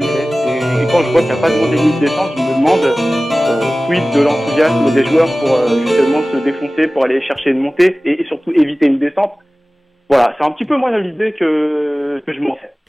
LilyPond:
<<
  \new Staff \with { instrumentName = "Harpsichord" } { \time 6/8 \key c \mixolydian \tempo 4. = 54 << { d''8 e''8 f''8 d''8 c''8 d''8 | \key f \major c''4. a'16 bes'16 c''16 d''16 e''16 f''16 | g''2. | <f' a' c''>2.~ |
<f' a' c''>2. | } \\ { r2. | c'8 d'8 e'8 c'8 bes8 c'8 | e'8. d'16 c'16 d'16 e'16 f'16 e'16 d'16 c'16 bes16 | c'2.~ |
c'2. | } >> }
  \new Staff \with { instrumentName = "Harpsichord" } { \clef bass \time 6/8 \key c \mixolydian d8. c16 b,16 a,16 c16 b,16 a,16 g,16 a,16 b,16 | \key f \major e8 d8 c8 f8 e8 d8 | c8 bes,8 a,8 bes,8 c8 d8 | f2.~ |
f2. | }
>>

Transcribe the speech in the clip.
MLS et, quand je vois qu'il n'y a pas de de descente, je me demande euh, quid de l'enthousiasme des joueurs pour euh, justement se défoncer pour aller chercher une montée et surtout éviter une descente? Voilà, c'est un petit peu moins l'idée que, que je m'en fais.